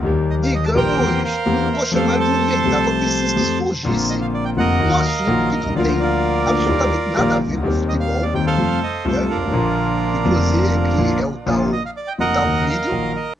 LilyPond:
<<
  \new Staff \with { instrumentName = "Bandoneon" } { \time 4/4 \key bes \major \tempo 4 = 126 << { r8 ees''16 f''16 ees''16 a''16 g''4 f''4 e''8 | f''16 g''16 a''2. r8 | r8 ees''16 f''16 d''16 g''16 ges''4 f''4 ees''8 | d''16 c''16 d''2. r8 |
r8 ees''16 f''8 d''16 g''16 f''8. ees''8 c''8 bes'8~ | bes'2.~ bes'8 r8 | r8 ees''16 f''16 d''16 g''16 ges''4 f''4 ees''8 | } \\ { r4. <bes' c''>4 <bes' c''>4. | <a' c''>8 c''2. r8 | r4. <bes' ees''>4 bes'4. | <f' bes'>8 <f' bes'>2. r8 |
r4. r16 <a' c''>4.~ <a' c''>16 <d' f'>8~ | <d' f'>2.~ <d' f'>8 r8 | r4. <bes' ees''>4 bes'4. | } >> }
  \new Staff \with { instrumentName = "Grand piano" } { \clef bass \time 4/4 \key bes \major <ees, ees g bes g'>4. <bes,, bes, ees g bes g'>8 <e, e bes c' g'>8 r8 <e, e bes c' g'>8 r8 | <f, f a c' g'>4. <c, c f a c' g'>4. <f, f a c' g'>8 r8 | <bes,, bes, d bes c' f'>4. <f,, f, d bes c' f'>8 <ees, ees ges bes ges'>8 r8 <bes,, bes, ees ges bes ges'>8 r32 ces,32 c,32 des,32 | <d, d f bes f'>4. <d, d f bes f'>8 <ees, ees g bes g'>8 r8 <bes,, bes, ees g bes g'>8 r32 c,32 des,32 d,32 |
<ees, ees g c' g'>4. <ees, ees g c' g'>8 <f, c f g a f'>8 r8 <c, c g a f'>8 r32 g,,32 aes,,32 a,,32 | <bes,, bes, d f bes f'>4. <f,, f, d f bes f'>4. <bes,, bes, d f bes f'>8 r8 | <bes,, bes, d f bes f'>8 r4 <f,, f, d f bes f'>8 <ees, ees ges bes ges'>8 r8 <bes,, bes, ees ges bes ges'>8 r8 | }
>>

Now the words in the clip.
digamos, não vou chamar de inventar, foi preciso que surgisse um assunto que não tem absolutamente nada a ver com futebol, né? Inclusive que é o tal o tal vídeo,